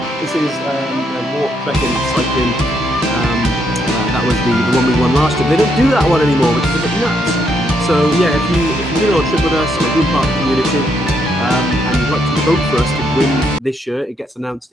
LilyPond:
<<
  \new Staff \with { instrumentName = "Lead electric guitar" } { \time 4/4 \key c \lydian \tempo 4 = 141 c'8 d'8 e'8 e'8 e'4. r8 | r8 c''4. d''4 g''8 a''8 | g''4 r8 a''8 g''8 f''4 a'8 | f'8 fis'4 r8 a'4 d''8 f''8 |
g''8 f''4 g''8 d''2 | r2 g''8 d''8 d''8 c''8 | d''8 d''8 r4 a''8 gis''8 g''8 a''8 | f''8 d''8 c''8 d''8 c''8 a'8 f'8 a'8 | }
  \new Staff \with { instrumentName = "String machine" } { \time 4/4 \key c \lydian r1 | <c' e' g' c''>1 | <b d' g' b'>1 | <a d' fis' a'>2.~ <a d' fis' a'>8 <bes d' f' bes'>8~ |
<bes d' f' bes'>1 | <c' e' g' c''>1 | <b d' g' b'>1 | <a d' fis' a'>2.~ <a d' fis' a'>8 <a d' fis' a'>8 | }
  \new Staff \with { instrumentName = "Distorted electric guitar" } { \time 4/4 \key c \lydian <c e g c' e'>1 | <c e g c' e' c''>4 <c e g c' e' c''>8 <g c' e' c''>8 <g c' e' c''>4 <g c' e' c''>8 <g c' e' c''>8 | <b d' g' b'>4 <b d' g' b'>8 <d' g' b'>8 <b d' g' b'>4 <b d' g' b'>8 <d' g' b'>8 | <d d' fis' a'>4 <d d' fis' a'>8 <d' fis' a'>8 <d d' fis' a'>4 <d d' fis' a'>8 <bes, f bes d' f' bes'>8 |
<bes, f bes d' f' bes'>4 <bes, f bes d' f' bes'>8 <bes d' f' bes'>8 <bes d' f' bes'>4 <bes d' f' bes'>8 <bes d' f' bes'>8 | <c e g c' e' c''>4 <c e g c' e' c''>8 <g c' e' c''>8 <g c' e' c''>4 <g c' e' c''>8 <g c' e' c''>8 | <b d' g' b'>4 <b d' g' b'>8 <d' g' b'>8 <b d' g' b'>4 <b d' g' b'>8 <d' g' b'>8 | <d d' fis' a'>4 <d d' fis' a'>8 <d' fis' a'>8 <d d' fis' a'>4 <d d' fis' a'>8 <d d' fis' a'>8 | }
  \new Staff \with { instrumentName = "Fingered electric bass" } { \clef bass \time 4/4 \key c \lydian r1 | c,8 c,8 c,4 c,8 c,8 c,8 c,8 | b,,8 b,,8 b,,8 b,,8 b,,8 fis,8 b,,8 e,8 | d,8 d,8 d,4 d,8 d,8 a,,8 bes,,8 |
bes,,8 bes,,8 bes,,8 bes,,8 bes,,8 f,8 bes,,8 b,,8 | c,8 c,8 c,4 c,8 c,8 c,8 bes,,8 | b,,8 b,,8 b,,8 b,,8 b,,8 fis,8 b,,8 b,,8 | d,8 d,8 d,4 d,8 d,8 d,8 d,8 | }
  \new DrumStaff \with { instrumentName = "Drums" } \drummode { \time 4/4 r4 r4 r4 r4 | <cymc bd>4 <rb sn>8 bd8 <bd rb>4 <rb sn>8 bd8 | <bd rb>4 <rb sn>8 bd8 <bd rb>4 <rb sn>8 bd8 | <bd rb>4 <rb sn>8 bd8 <bd rb>4 <rb sn>8 <cymc bd>8 |
r4 <rb sn>8 bd8 <bd rb>8. sn16 <rb sn>8 bd8 | <cymc bd>4 <rb sn>8 bd8 <bd rb>4 <rb sn>8 bd8 | <bd rb>4 <rb sn>8 bd8 <bd rb>4 <rb sn>8 bd8 | <bd rb>4 <rb sn>8 bd8 <bd rb>4 <rb sn>8 <cymc bd>8 | }
>>